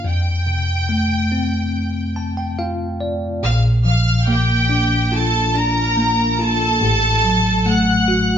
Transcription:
0.04 tine electric piano F2, violin section G5
0.47 tine electric piano C3
0.89 tine electric piano A3
1.32 tine electric piano C4
2.16 tine electric piano A5
2.37 tine electric piano G5
2.59 tine electric piano F4 F5
3.01 tine electric piano D5
3.43 tine electric piano A#1 A#2, violin section F5 F6
3.85 tine electric piano F3, violin section F5 F6
4.27 tine electric piano A#3, violin section G4 G5
4.69 tine electric piano D4
5.12 tine electric piano F4, violin section A4 A5
5.55 tine electric piano D4, violin section A#4 A#5
5.97 tine electric piano A#3
6.39 tine electric piano F4, violin section A4 A5
6.81 tine electric piano A1 A2
7.24 tine electric piano F#3
7.66 tine electric piano A3, violin section F#5 F#6
8.08 tine electric piano F#4

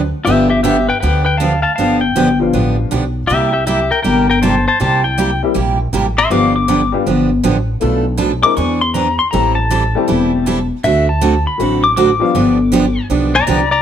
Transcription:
Already playing: upright bass D2
0.25 upright bass G1, steel-string acoustic guitar D3 F3 B3 D4 G4, upright piano F3 G3 B3 D4 F4, pedal steel guitar G4 E5
0.50 pedal steel guitar G4 E5
0.63 steel-string acoustic guitar D3 F3 B3 D4 G4, pedal steel guitar G4 E5
0.89 pedal steel guitar B4 G5
1.00 upright bass D2, steel-string acoustic guitar D3 F3 B3 D4 G4, pedal steel guitar B4 G5
1.25 pedal steel guitar B4 G5
1.37 steel-string acoustic guitar D3 F3 B3 D4 G4, pedal steel guitar F5 A5
1.62 pedal steel guitar F5 A5
1.76 upright bass G1, steel-string acoustic guitar D3 F3 B3 D4 G4, pedal steel guitar F5 A5
2.01 pedal steel guitar G5
2.15 upright bass G1, steel-string acoustic guitar D3 F3 B3 D4 G4
2.40 upright piano F3 G3 B3 D4 F4
2.53 upright bass A1, steel-string acoustic guitar D3 F3 B3 D4 G4
2.91 upright bass B1, steel-string acoustic guitar D3 F3 B3 D4 G4
3.27 upright bass C2, steel-string acoustic guitar C3 G3 A#3 E4 G4, pedal steel guitar G4 E5
3.53 pedal steel guitar G4 E5
3.67 steel-string acoustic guitar C3 G3 A#3 E4 G4, pedal steel guitar G4 E5
3.91 pedal steel guitar A#4 G5
4.03 upright bass G1, steel-string acoustic guitar C3 G3 A#3 E4 G4, pedal steel guitar A#4 G5
4.30 pedal steel guitar A#4 G5
4.42 steel-string acoustic guitar C3 G3 A#3 E4 G4, pedal steel guitar C5 A5
4.68 pedal steel guitar C5 A5
4.80 upright bass C2, steel-string acoustic guitar C3 G3 A#3 E4 G4, pedal steel guitar C5 A5
5.04 pedal steel guitar G5
5.18 steel-string acoustic guitar C3 G3 A#3 E4 G4
5.43 upright piano G3 A#3 C4 E4 G4
5.54 upright bass A#1, steel-string acoustic guitar C3 G3 A#3 E4 G4
5.93 upright bass A1, steel-string acoustic guitar C3 G3 A#3 E4 G4
6.18 pedal steel guitar E5 C6
6.30 upright bass G1, steel-string acoustic guitar D3 F3 B3 D4 G4, upright piano G3 B3 D4 F4 G4, pedal steel guitar D6
6.56 pedal steel guitar D6
6.68 steel-string acoustic guitar D3 F3 B3 D4 G4
6.92 upright piano G3 B3 D4 F4 G4
7.06 upright bass G1, steel-string acoustic guitar D3 F3 B3 D4 G4
7.43 upright bass A1, steel-string acoustic guitar D3 F3 B3 D4 G4
7.80 upright bass B1, steel-string acoustic guitar B2 F3 A3 D4 A4, upright piano A3 B3 D4 F4 A4
8.17 steel-string acoustic guitar B2 F3 A3 D4 A4
8.42 upright piano G#3 C4 D4 E4 A#4, pedal steel guitar D6
8.57 upright bass E2, steel-string acoustic guitar E3 C4 D4 G#4, pedal steel guitar C#6
8.81 pedal steel guitar C6
8.94 steel-string acoustic guitar E3 C4 D4 G#4, pedal steel guitar A#5
9.19 pedal steel guitar C6
9.31 upright bass A1, steel-string acoustic guitar E3 G3 C4 E4 A4, upright piano G3 A3 C4 E4 G4, pedal steel guitar A#5
9.55 pedal steel guitar A5
9.70 steel-string acoustic guitar E3 G3 C4 E4 A4
9.95 upright piano G3 A3 C4 E4 G4
10.08 upright bass E1, steel-string acoustic guitar E3 G3 C4 E4 A4
10.46 steel-string acoustic guitar E3 G3 C4 E4 A4
10.84 upright bass D2, steel-string acoustic guitar D3 A3 C4 F#4 A4, pedal steel guitar E5
11.09 pedal steel guitar A5
11.21 steel-string acoustic guitar D3 A3 C4 F#4 A4
11.47 pedal steel guitar B5
11.58 upright bass A1, steel-string acoustic guitar D3 A3 C4 F#4 A4, upright piano F#3 A3 C4 D4 F#4
11.84 pedal steel guitar D6
11.96 steel-string acoustic guitar D3 A3 C4 F#4 A4, pedal steel guitar D6
12.20 upright piano F3 G3 B3 D4 F4
12.35 upright bass G1, steel-string acoustic guitar D3 F3 B3 D4 G4
12.72 steel-string acoustic guitar D3 F3 B3 D4 G4
13.10 upright bass B1, steel-string acoustic guitar D3 F3 B3 D4 G4
13.35 pedal steel guitar D5 A#5
13.47 upright bass C2, steel-string acoustic guitar D3 F3 B3 D4 G4, pedal steel guitar A#5
13.71 pedal steel guitar D5 A#5

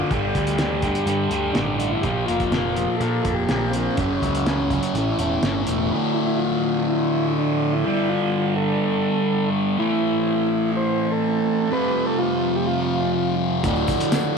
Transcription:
Already playing: distorted electric guitar A2 D3, transistor combo organ F4
0.11 picked electric bass G1, distorted electric guitar G2 D3 G3, transistor combo organ G4, kick, closed hi-hat
0.35 picked electric bass D2, distorted electric guitar D3 G3, kick, closed hi-hat
0.47 closed hi-hat
0.58 distorted electric guitar G2 D3 G3, snare, closed hi-hat
0.82 distorted electric guitar G2 D3 G3, kick, closed hi-hat
0.95 closed hi-hat
1.06 picked electric bass G2, distorted electric guitar G2 D3 G3, closed hi-hat
1.30 picked electric bass D2, distorted electric guitar D3 G3, closed hi-hat
1.53 picked electric bass A1, distorted electric guitar G2 D3, transistor combo organ D4, snare, closed hi-hat
1.57 distorted electric guitar G3
1.79 distorted electric guitar D3 G3, closed hi-hat
1.90 transistor combo organ E4
2.02 picked electric bass A#1, distorted electric guitar A#2, transistor combo organ G4, kick, closed hi-hat
2.06 distorted electric guitar F3 A#3
2.26 picked electric bass F1, distorted electric guitar A#3, transistor combo organ F4, closed hi-hat
2.30 distorted electric guitar F3
2.40 kick, closed hi-hat
2.52 distorted electric guitar A#2 F3 A#3, snare, closed hi-hat
2.76 distorted electric guitar A#2 F3 A#3, closed hi-hat
2.96 picked electric bass A#2, transistor combo organ A4
3.01 distorted electric guitar A#2 F3 A#3, closed hi-hat
3.25 picked electric bass F1, distorted electric guitar F3 A#3, kick, closed hi-hat
3.34 transistor combo organ G4
3.49 picked electric bass A#1, distorted electric guitar A#2 F3 A#3, snare, closed hi-hat
3.71 distorted electric guitar A#3, transistor combo organ C4, closed hi-hat
3.76 distorted electric guitar F3
3.95 picked electric bass F#1, distorted electric guitar F#2, transistor combo organ C#4, kick, closed hi-hat
4.00 distorted electric guitar C#3 F#3
4.22 picked electric bass C#2, distorted electric guitar C#3 F#3, kick, closed hi-hat
4.35 closed hi-hat
4.46 distorted electric guitar F#2 C#3 F#3, snare, closed hi-hat
4.70 distorted electric guitar F#2 C#3 F#3, kick, closed hi-hat
4.83 closed hi-hat
4.94 picked electric bass A1, distorted electric guitar A2 E3, closed hi-hat
4.99 distorted electric guitar A3
5.18 picked electric bass E1, distorted electric guitar A3, closed hi-hat
5.22 distorted electric guitar E3
5.43 picked electric bass G1, distorted electric guitar A2 E3 A3, snare, closed hi-hat
5.67 picked electric bass E1, distorted electric guitar E3 A3, closed hi-hat
5.91 distorted electric guitar D2 A2 D3, string machine F3 D4 E5
6.14 transistor combo organ E4
6.27 transistor combo organ E4
6.37 transistor combo organ F4
6.88 transistor combo organ E4
7.39 transistor combo organ D4
7.73 transistor combo organ E4
7.85 distorted electric guitar G2 D3 G3, string machine G3 B3
8.09 transistor combo organ F4
8.57 transistor combo organ A4
9.78 distorted electric guitar A2 E3 A3, string machine A3 C4 E4, transistor combo organ E4
10.77 transistor combo organ C5
11.12 transistor combo organ A4
11.71 distorted electric guitar F2 C3 F3, string machine G3 F4, transistor combo organ B4
12.06 transistor combo organ A4
12.18 transistor combo organ F4
12.56 transistor combo organ G4
12.66 transistor combo organ F4
13.64 picked electric bass D1, distorted electric guitar D2 A2 D3, string machine F3 D4 E4, kick, closed hi-hat, tambourine
13.76 tambourine
13.87 kick, closed hi-hat, tambourine
14.00 closed hi-hat
14.12 snare, closed hi-hat, tambourine

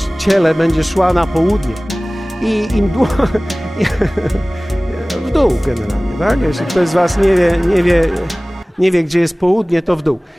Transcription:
Already playing: 808-style bass C#2, steel-string acoustic guitar C#3 F3 F4, synth keys G#3 C4 D#4 F4, accordion F4 D#5 C6 C#6
0.30 steel-string acoustic guitar F3 C4 D#4, snare, closed hi-hat
0.70 808-style bass C#2, kick, closed hi-hat
0.83 closed hi-hat
0.96 closed hi-hat
1.10 808-style bass C#2, steel-string acoustic guitar F3, kick, closed hi-hat
1.23 closed hi-hat
1.36 closed hi-hat
1.50 808-style bass A#1, steel-string acoustic guitar C4, kick, closed hi-hat
1.63 closed hi-hat
1.76 closed hi-hat
1.88 steel-string acoustic guitar A#2, synth keys G#3 C4 D4 F4, accordion F4 D5 G#5 A#5, snare, closed hi-hat
2.30 closed hi-hat
2.67 808-style bass D#2, steel-string acoustic guitar D#3, synth keys F#3 A#3, accordion F#3 D#5 F5 C#6, kick, closed hi-hat
2.71 synth keys C#4 F4
3.10 808-style bass D#2, steel-string acoustic guitar F#3, kick, closed hi-hat
3.50 steel-string acoustic guitar F#3 C#4 F4, snare, closed hi-hat
3.71 808-style bass F#2
3.90 808-style bass D#2, kick, closed hi-hat
4.30 808-style bass D#2, steel-string acoustic guitar F#3, kick, closed hi-hat
4.70 808-style bass D#2, synth keys A#3 F#4, steel-string acoustic guitar C#4, kick, closed hi-hat
4.92 synth keys C#4 A#4
5.09 steel-string acoustic guitar F#3, synth keys D#4 C5, snare, closed hi-hat
5.31 808-style bass D#2, synth keys C#4 A#4, kick
5.50 synth keys C4 G#4, kick, closed hi-hat, open hi-hat
5.63 closed hi-hat
5.72 synth keys A#3 F#4
5.77 closed hi-hat
5.87 808-style bass A#1, steel-string acoustic guitar A#2, synth keys G#3 C4, accordion G#4 A#5, kick, closed hi-hat
5.92 synth keys C#4 E4
6.00 synth keys F4
6.30 808-style bass A#2, steel-string acoustic guitar G#3, kick, closed hi-hat
6.70 steel-string acoustic guitar G#3 C#4 F4, snare, closed hi-hat
7.10 808-style bass A#1, kick, closed hi-hat
7.23 closed hi-hat
7.36 closed hi-hat
7.50 808-style bass A#1, steel-string acoustic guitar G#3, kick, closed hi-hat
7.63 closed hi-hat
7.77 closed hi-hat
7.89 808-style bass A#1, steel-string acoustic guitar C#4, kick, closed hi-hat
8.03 closed hi-hat
8.16 closed hi-hat
8.30 steel-string acoustic guitar G#3, snare, closed hi-hat

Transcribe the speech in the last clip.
ciele będzie szła na południe. I im dół, w dół generalnie, tak? Jeśli ktoś z Was nie wie, nie, wie, nie wie, gdzie jest południe, to w dół.